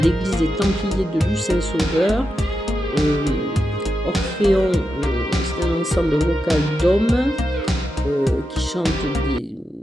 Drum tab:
HH |xxxxxxxx|xxxxxxxx|xxxxxxxx|xxxxxxxx|
SD |--o---o-|--o---o-|--o---o-|--o---o-|
BD |o-o-o-o-|o-o-o-o-|o-o-o-o-|o-o-o-o-|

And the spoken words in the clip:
l'église des Templiers de Lucin-Sauveur. Euh, Orphéon, euh, c'est un ensemble vocal d'hommes euh, qui chantent des